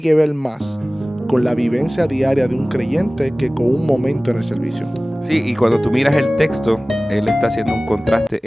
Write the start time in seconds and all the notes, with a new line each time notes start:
0.60 G#2
0.81 D#3
1.00 G#3
1.20 A#3
1.40 D#3
1.60 A#3
1.80 C#2
2.01 G#2
2.20 C#3
2.39 F3
2.58 G#2
2.77 F3
2.98 D#2
3.16 A#2
3.37 D#3
3.56 F#3
3.76 A#2
3.95 F#3
4.14 A#2
4.33 F3
4.53 C#4
4.73 F4
4.94 F3
5.12 F4
5.32 G#2
5.71 D#3 G#4
6.10 A#3 C#5
6.49 C#2
6.88 G#2 D#5
7.27 C#3 F5
7.66 D#2 F#5
8.05 A#2 C#5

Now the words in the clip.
que ver más con la vivencia diaria de un creyente que con un momento en el servicio. Sí, y cuando tú miras el texto, él está haciendo un contraste